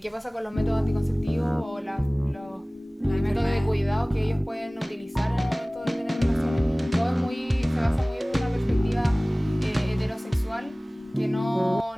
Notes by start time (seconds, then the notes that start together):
0.53 F#1 A3 C#4
0.58 E4 G#4
1.27 D#2
1.98 C#2
3.01 F#1 A#3 C#4
3.05 E4 G4
3.40 F#1
4.10 G1
4.81 snare
5.15 B1 A#5, snare
5.38 F#5, snare
5.51 E5, snare
5.85 A#3 C#4 E4 A#4, snare
6.09 snare
6.19 D#2 A#3 B3, kick, ride
6.23 C#4 G4
6.58 kick
6.79 snare, ride
6.92 F2, snare, hi-hat pedal, ride
7.16 snare
7.50 kick, ride
7.63 D#2, ride
7.85 kick
7.98 G4 D#5, kick, snare
8.20 F4 C#5, ride
8.33 A#1 C#4 A#4, snare, hi-hat pedal, ride
8.55 B3 G4
8.66 G#1 G#3 B3, kick
8.70 D#4 F#4
8.92 ride
9.04 G#1, kick, ride
9.62 snare, ride
9.74 B1, snare, hi-hat pedal, ride
9.98 snare
10.32 kick, ride
11.14 C#3 G#3 B3 D#4 F4
11.54 F#3
11.76 G#3